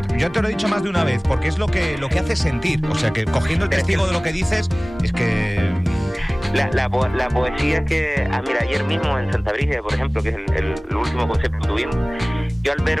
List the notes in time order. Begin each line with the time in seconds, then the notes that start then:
Already playing: G2
0.09 A#3 D4 F4 G4, kick, closed hi-hat
0.38 G3, kick, closed hi-hat
0.52 A#3 D4 F4 G4
0.67 clap, closed hi-hat
0.96 G2 A#3 D4 F4 G4, open hi-hat
1.24 D#2 A#3 D4 D#4 G4, kick, closed hi-hat
1.53 closed hi-hat
1.68 A#3 D4 D#4 F4, kick, closed hi-hat
1.82 clap, closed hi-hat
1.97 closed hi-hat
2.11 D#2 A#3 D4 D#4 A#4, kick, closed hi-hat
2.40 A#3 D4 D#4 G4, kick, closed hi-hat
2.69 D#3, closed hi-hat
2.83 A#3 D4 D#4 G4
2.98 clap, closed hi-hat
3.26 D#2 A#3 D4 D#4 G4, open hi-hat
3.55 F2 A#3 C4 D#4 F4, kick, closed hi-hat
3.84 closed hi-hat
3.99 A#3 C4 D#4 F4, kick, closed hi-hat
4.13 clap, closed hi-hat
4.28 closed hi-hat
4.42 F2 A#3 C4 D#4 F4, kick, closed hi-hat
4.71 A#3 C4 D#4 F4, kick, closed hi-hat
4.99 F3, kick, closed hi-hat
5.14 A#3 C4 D#4 F4
5.57 F2 A#3 C4 D#4 G4
5.86 G2 A#3 D4 F4 G4 A#4, kick, closed hi-hat, crash
6.15 closed hi-hat
6.29 A#3 D4 F4 G4 C5, kick, closed hi-hat
6.44 G2, clap, closed hi-hat
6.58 closed hi-hat
6.72 G2, kick, closed hi-hat
7.01 A#3 D4 F4 G4 A4, kick, closed hi-hat
7.30 D2, closed hi-hat
7.59 D2, clap, closed hi-hat
7.88 open hi-hat
8.17 G2 A#3 D4 F4 G4 A#4, kick, closed hi-hat
8.46 A#3 D4 F4 G4 A#4, closed hi-hat
8.60 A#3 D4 F4 G4 C5, kick, closed hi-hat
8.74 G2, clap, closed hi-hat
8.89 closed hi-hat
9.03 G2, kick, closed hi-hat
9.32 kick, closed hi-hat
9.61 D2, kick, closed hi-hat
9.90 D2, clap, closed hi-hat
10.19 open hi-hat
10.48 D#2 A#3 D4 D#4 G4 A#4, kick, closed hi-hat
10.76 closed hi-hat
10.91 A#3 D4 D#4 G4 A#4, kick, closed hi-hat
11.05 D#2, clap, closed hi-hat
11.20 closed hi-hat
11.34 D#2, kick, closed hi-hat
11.63 A#3 D4 D#4 G4 A#4, kick, closed hi-hat
11.92 A#1, closed hi-hat
12.21 A#1, clap, closed hi-hat
12.50 open hi-hat
12.78 F2 A#3 C4 D#4 F4 A#4, kick, closed hi-hat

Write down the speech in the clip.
Yo, te lo he dicho más de una vez, porque es lo que, lo que hace sentir. O sea, que cogiendo el testigo de lo que dices, es que... Mm, la, la, la poesía es que, ah, mira, ayer mismo en Santa Brígida, por ejemplo, que es el, el último concierto que tuvimos, yo al ver